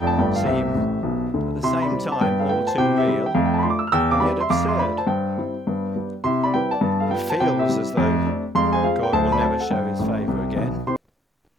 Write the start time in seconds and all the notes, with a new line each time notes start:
Already playing: F1 F2 A3 D4 F4 G5
0.07 A5
0.18 G1 G2 A3 B3 F4 B4 D5 G5
0.36 F5
0.45 C2 C3 G4 C5 E5
0.75 A1 A2
1.03 B1 B2
1.34 D2 D3
1.63 C3 E4 E5 C6
1.82 D5 B5
1.92 G3 C4 E4
2.12 C5 A5
2.21 G2 B3 B4 G5
2.40 A4 F5
2.49 A3 B3 F4 B4 G5
2.67 C5 A5
2.78 C3 E4 C5 G5
2.98 G4 E5
3.07 G3 C4 E4
3.26 G5
3.34 F2 A3 F5
3.45 G5
3.54 A5
3.59 B5
3.63 A3 D4 F4 C6
3.70 D6
3.79 E6
3.87 F6
3.92 E2 G5 E6
4.11 F5 D6
4.20 G3 C4 G4 D5 B5
4.40 E5 C6
4.50 F2 F5 D6
4.68 E5 C6
4.79 A3 D4 F4 D5 B5
4.98 C5 A5
5.07 G2 C5 G5
5.37 G3 C4 E4
5.67 G2 B3
5.96 G3 B3 D4
6.24 C3 E4 E5 C6
6.43 D5 B5
6.54 G3 C4 E4 B4 G5
6.71 D5 A5
6.81 G2 B3
7.00 A4 F5
7.11 G3 B3 F4 B4 G5
7.30 C5 A5
7.40 C3 E4 C5 G5
7.59 G4 E5
7.69 G3 C4 E4
7.97 F2 A3
8.26 A3 C4 D4
8.55 F2 G#3 F5 C6
8.73 C5 G#5
8.83 G#3 C4 F4 G#4 F5
9.03 B4 G5
9.13 D2 F#3 C5 A5
9.32 D5 B5
9.40 A3 C4 F#4 C5 A5
9.60 A4 F#5
9.71 G2 C5 G5
9.99 A1 A2
10.28 C2 C3
10.56 B1 B2
10.87 C3 E4 C5 C6